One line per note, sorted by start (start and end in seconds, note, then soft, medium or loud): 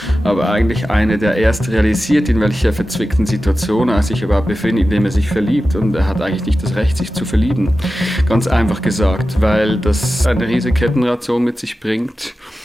0.08 0.23 D2 medium
0.25 0.31 F#3 medium
0.42 0.52 F#3 medium
0.59 0.69 D2 medium
0.75 0.91 C3 loud
0.93 1.07 D2 medium
1.09 1.15 F#3 medium
1.26 1.36 F#3 medium
1.43 1.53 D2 medium
1.60 1.75 C3 loud
1.77 1.92 D2 medium
1.94 2.00 F#3 medium
2.11 2.21 F#3 medium
2.28 2.37 D2 medium
2.44 2.59 C3 loud
2.61 2.76 D2 medium
2.78 2.84 F#3 medium
2.95 3.05 F#3 medium
3.12 3.22 D2 medium
3.29 3.43 C3 loud
3.46 3.60 D2 medium
3.62 3.68 F#3 medium
3.79 3.89 F#3 medium
3.96 4.06 D2 medium
4.13 4.28 C3 loud
4.30 4.45 D2 medium
4.47 4.53 F#3 medium
4.63 4.73 F#3 medium
4.80 4.90 D2 medium
4.97 5.12 C3 loud
5.14 5.29 D2 medium
5.31 5.37 F#3 medium
5.48 5.58 F#3 medium
5.64 5.74 D2 medium
5.81 5.96 C3 loud
5.98 6.13 D2 medium
6.15 6.21 F#3 medium
6.32 6.42 F#3 medium
6.49 6.59 D2 medium
6.66 6.81 C3 loud
6.82 6.97 D2 medium
6.99 7.05 F#3 medium
7.16 7.26 F#3 medium
7.33 7.43 D2 medium
7.50 7.65 C3 loud
7.67 7.82 D2 medium
7.84 7.90 F#3 medium
8.01 8.11 F#3 medium
8.18 8.27 D2 medium
8.34 8.49 C3 loud
8.51 8.66 D2 medium
8.68 8.74 F#3 medium
8.85 8.95 F#3 medium
9.02 9.12 D2 medium
9.19 9.33 C3 loud
9.36 9.50 D2 medium
9.52 9.58 F#3 medium
9.69 9.79 F#3 medium
9.86 9.96 D2 medium
10.03 10.18 C3 loud
10.20 10.35 D2 medium
10.36 10.42 F#3 medium
10.53 10.63 F#3 medium
10.70 10.80 D2 medium
10.87 11.02 D3 loud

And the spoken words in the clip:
aber eigentlich einer, der erst realisiert, in welcher verzwickten Situation er sich überhaupt befindet, indem er sich verliebt. Und er hat eigentlich nicht das Recht, sich zu verlieben. Ganz einfach gesagt, weil das eine riesige Kettenration mit sich bringt